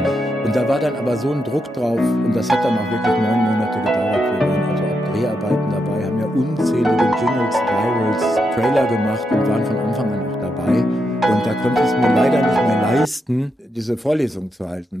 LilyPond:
<<
  \new Staff \with { instrumentName = "Felt piano" } { \time 4/4 \key b \mixolydian \tempo 4 = 110 <gis' cis''>2 r2 | r8 <b' gis''>4 <a' fis''>4. <b' e''>8 <fis' dis''>8 | <fis' d''>2 r2 | r8 <a' fis''>16 <b' gis''>16 <e'' b''>16 <dis'' b''>8 <cis'' a''>16 <b' gis''>4 <gis' e''>16 <cis'' fis''>8 <b' gis''>16 |
<cis'' gis''>4 r2. | r8 <b' gis''>4 <a' fis''>8 <b' fis''>16 <gis' e''>8 <a' fis''>16 <b' gis''>8. <a' fis''>16 | }
  \new Staff \with { instrumentName = "Felt piano" } { \clef bass \time 4/4 \key b \mixolydian <cis gis dis'>8 r2. <b, fis dis'>8~ | <b, fis dis'>2.~ <b, fis dis'>8 r8 | <d fis a>8 r4. <d fis a>8 r4. | <e gis b>2.~ <e gis b>8 r8 |
r4 <cis gis dis'>8 r2 <b, fis dis'>8~ | <b, fis dis'>4 r4 <b, fis dis'>8 r4. | }
>>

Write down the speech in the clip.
Mhm. Und da war dann aber so ein Druck drauf und das hat dann auch wirklich neun Monate gedauert. Wir waren also ab Dreharbeiten dabei, haben ja unzählige Jingles, Virals, Trailer gemacht und waren von Anfang an auch dabei. Und da konnte ich es mir leider nicht mehr leisten, diese Vorlesung zu halten.